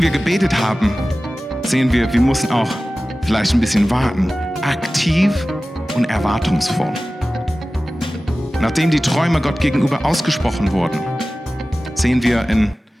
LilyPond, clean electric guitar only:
\new Staff \with { instrumentName = "Clean electric guitar" } { \time 4/4 \key c \minor \tempo 4 = 113 c'16 r16 ees'16 r16 bes16 r8 c'16 r16 ees'16 r16 c'16 bes16 r8 c'16 | c'16 r16 ees'16 r16 bes16 r8 c'16 r16 ees'16 r16 c'16 r16 bes16 bes16 r16 | ees'16 r16 f'16 r16 c'16 r8 des'16 r16 ees'16 r16 des'16 c'16 r8 des'16 | ees'16 r16 f'16 r16 bes16 r8 c'16 r16 des'16 r16 c'16 r16 bes16 bes16 r16 |
c'16 r16 ees'16 r16 bes16 r8 c'16 r16 ees'16 r16 c'16 bes16 r8 c'16 | c'16 r16 ees'16 r16 bes16 r8 c'16 r16 ees'16 r16 c'16 r16 bes16 bes16 r16 | }